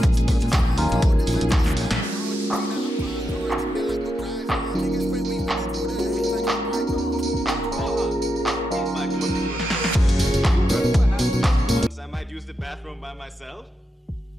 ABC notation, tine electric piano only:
X:1
M:4/4
L:1/8
Q:"Swing 16ths" 1/4=121
K:F#
V:1 name="Tine electric piano"
[G,A,CEA]3 [F,CDEA]4- [F,CDEA] | [G,CEFA]3 [B,CDFA]4 [A,CEGA]- | [A,CEGA]3 [F,CDEA]4- [F,CDEA] | [G,CEFA]3 [B,CDFA]4 [A,CEGA]- |
[A,CEGA]3 [F,CDEA]3 z2 | [F,A,CEG]3 [F,B,CDA]4 [G,A,CEA] |]